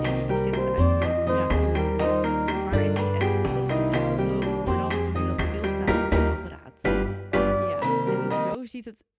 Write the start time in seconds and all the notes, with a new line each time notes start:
Already playing: C2 D#3 D#4 D#5
0.04 C3 D#3 A#3 C4 G4, high bongo, high timbale, claves, maracas
0.29 G3 G4 A#4 G5, maracas
0.53 D#3 A#3 C4 G4 C5, high bongo, high timbale, maracas
0.77 F2 D#3 A#3 C4 G4 C5 D5 C6, high bongo, maracas
1.02 D#5, muted steel-string acoustic guitar stroke, high bongo, high timbale, claves, maracas
1.26 D#3 G#3 C4 D#4 F4 C5 D#5 D#6, high bongo, maracas
1.50 D#2 D#3 G#3 C4 F4 G#4, high bongo, low bongo, high timbale, low timbale, claves, maracas
1.74 G3 G4 A#4 G5, high bongo, high timbale, maracas
1.99 D#3 G3 D#4 F4 C5 D#5, high bongo, maracas
2.24 A#3 D#4 A#4 A#5, high bongo, high timbale, maracas
2.48 D#3 G3 D#4 F4 G4, high bongo, high timbale, claves, maracas
2.72 G2 D3 G3 D4 D#4 F4 A#4 D5, high bongo, maracas
2.96 B4, muted steel-string acoustic guitar stroke, high bongo, high timbale, maracas
3.20 G3 B3 F4 G4 G#4 G5, high bongo, high timbale, claves, maracas
3.45 C2 G3 B3 F4 G4, high bongo, low bongo, maracas
3.69 D#3 D#4 E4 D#5, high timbale, maracas
3.93 C3 D#3 A#3 C4 F4 G4, high bongo, high timbale, claves, maracas
4.18 G3 A#3 G4 G5, maracas
4.42 D#3 A#3 C4 D4 G4, high bongo, high timbale, maracas
4.66 F2 D#3 A#3 C4 G4 C5 C6, high bongo, maracas
4.90 G#4, muted steel-string acoustic guitar stroke, high bongo, high timbale, claves, maracas
5.15 D#3 G#3 C4 D#4 F4 D#5 D#6, high bongo, maracas
5.38 D#2 D#3 G#3 C4 F4, high bongo, low bongo, high timbale, claves, maracas
5.63 G3 G4 G5, high bongo, high timbale, maracas
5.87 D#2 G3 A#3 D#4 F4 G4 A#4, high bongo, high timbale, claves, maracas
6.11 D#2 G3 A#3 D#4 F4 G4 A#4, high bongo, high timbale, claves, maracas
6.84 G1 G3 B3 D4 F4 G4 B4, high bongo, high timbale, claves, maracas
7.33 G1 G3 B3 D4 F4 G4 B4 D5, high bongo, high timbale, claves, maracas
7.82 C3 D#3 A#3 C4 G4 A#4, cowbell, low agogo, claves, maracas
8.06 G3 G4 A#4, maracas
8.30 D#3 A#3 C4 D#4 G4 D#5, cowbell, low agogo, maracas